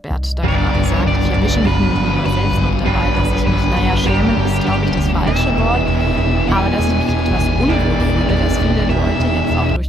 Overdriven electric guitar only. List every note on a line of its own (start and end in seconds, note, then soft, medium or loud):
0.44 2.84 G3 medium
0.44 2.87 B3 medium
0.44 2.88 D4 medium
2.86 5.25 G3 medium
2.86 5.28 B3 medium
2.86 5.29 D4 loud
5.27 7.67 E3 medium
5.27 7.69 B3 medium
5.27 7.70 D4 medium
5.27 7.69 G#4 medium
7.68 9.76 E3 medium
7.68 9.76 B3 medium
7.68 9.76 D4 medium
7.68 9.76 G#4 medium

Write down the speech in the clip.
Bert da gerade sagt. Ich erwische mich nämlich manchmal selbst noch dabei, dass ich mich, naja, schämen ist, glaube ich, das falsche Wort, aber dass ich mich etwas unwohl fühle, dass viele Leute jetzt auch durch